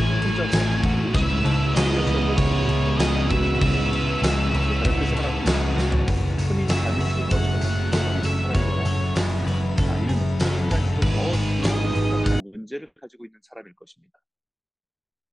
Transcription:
Already playing: A1 A2 E3 A3 C#4 E4 C#5 G#5 C#6
0.21 E3 A3 A4, crash
0.51 A1 A2 E3 A3 G#4, snare, tambourine, crash
0.83 A1 E3 A3 F#4, kick, crash
1.13 C#2 C#3 E3 G#3 B3 C#4 E4 B4 E5 C#6, kick, crash
1.45 C#2 G#3 C#4 A5, crash
1.75 C#2 C#3 G#3 G#4 D#5, snare, tambourine, crash
1.79 C#4
2.07 C#2 G#3 C#4 B4, crash
2.37 C#2 C#3 G#3 C#4 C#5, kick, crash
2.68 C#2 G#3 C#4 A5, crash
2.97 C#2 C#3 G#3 C#4 G#4 D#5, snare, tambourine, crash
3.29 C#2 C#4 F#4 E5, kick, crash
3.34 G#3
3.59 C#2 C#3 G#3 C#4 B4 E5 F#5, kick, crash
3.92 G#3 C#4 A5, crash
4.22 C#2 C#3 G#3 G#4, snare, tambourine, crash
4.26 C#4
4.54 C#2 G#3 C#4 B4, crash
4.83 C#2 C#3 G#3 C#4 C#5, kick, crash
5.15 G#3 C#4 A5, crash
5.45 C#2 C#3 G#3 C#4 G#4, snare, tambourine, crash
5.76 C#2 G#3 C#4 F#4, snare
5.92 floor tom
6.06 F#1 F#2 C#3 E3 F#3 A3 C#4 F#4 B4 E5 F#5 C#6, kick, open hi-hat, tambourine
6.38 F#1 C#3 F#3 A4, open hi-hat, tambourine
6.68 F#1 F#2 C#3 F#3 G#4 E5, snare, open hi-hat, tambourine
6.99 F#1 C#3 F#3 B4, open hi-hat, tambourine
7.30 F#1 F#2 C#3 F#3 A4 F#5, kick, open hi-hat, tambourine
7.61 F#1 C#3 F#3 G#4, open hi-hat, tambourine
7.92 F#1 F#2 C#3 F#3 A4 F#5, snare, open hi-hat, tambourine
8.23 F#1 C#3 F#3 A4 E5, open hi-hat, tambourine
8.53 F#1 F#2 C#3 F#3 B4 C#5 B5, kick, open hi-hat, tambourine
8.84 F#1 C#3 F#3 A4, open hi-hat, tambourine
9.15 F#1 F#2 C#3 F#3 G#4, snare, open hi-hat, tambourine
9.45 F#1 C#3 F#3 B4, open hi-hat, tambourine
9.78 F#1 F#2 C#3 F#3 A4, kick, open hi-hat, tambourine
10.08 F#1 C#3 F#3 G#4, open hi-hat
10.40 F#1 F#2 C#3 F#3 A4, snare, open hi-hat, tambourine
10.70 F#1 C#3 F#3 A4, kick, open hi-hat, tambourine
11.00 G#1 G#2 D#3 G#3 B3 D#4 G#4 B4 D#5 G#5 D#6, kick, tambourine, crash
11.31 G#1 D#3 G#3 G#4, open hi-hat, tambourine
11.63 G#1 G#2 D#3 G#3 G#4 D#5, snare, open hi-hat, tambourine
11.94 G#1 D#3 G#3 B4, open hi-hat, tambourine
12.24 G#1 G#2 D#3 G#4 F#5, kick, open hi-hat, tambourine
12.29 G#3

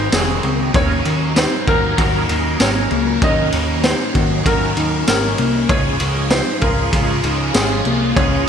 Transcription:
Already playing: G#2 D#3 F#3 A#3 C4 D#4 F#4 G#4 C5
0.12 F1 F#3 C4 C#4 F#4 G#4, snare, ride, tambourine
0.16 G#4
0.43 C#2 C4, ride
0.74 D#2 D#3 F#3 C#4 D#4 A#4 C#5, kick, ride
1.05 D#2, ride
1.36 D#4 C5, snare, ride, tambourine
1.67 D#2 D#4 F#4 A#4, kick, ride
1.71 C#4
1.97 D#2 D#3 F#3 C#4 D#4 F#4 A#4, kick, ride
2.29 D#2 D#4, ride
2.59 G#1 F#3 C#4 D#4 C#5, snare, ride, tambourine
2.63 A#4
2.91 C#2 A#3, ride
3.20 D#2 D#3 F#3 C#4 D#5, kick, ride
3.26 D#4 A#4
3.52 D#2, ride
3.84 D#4 C5, snare, ride, tambourine
4.15 D#2 F#4, kick, ride
4.44 D#2 D#3 F#3 F#4 A#4, kick, ride
4.48 C#4 D#4 A#4
4.77 D#2 D#4, ride
5.07 G#1 C#4 A#4, snare, ride, tambourine
5.38 C2 A#3, ride
5.69 C#2 C#3 F3 G#3 C#4 F4 G#4 C#5, kick, ride
6.00 C#2, ride
6.31 D#4 C5, snare, ride, tambourine
6.61 C#2 F4 G#4 A#4, kick, ride
6.66 C#4
6.93 C#2 C#3 G#3 C#4 F4 G#4, kick, ride
7.24 C#2 D#4, ride
7.54 G#1 G#3 C#4 F4 G#4, snare, ride, tambourine
7.59 G#4
7.85 C2 A#3, ride
8.16 C#2 C#3 G#3 C#4 F4 G#4 C#5, kick, ride

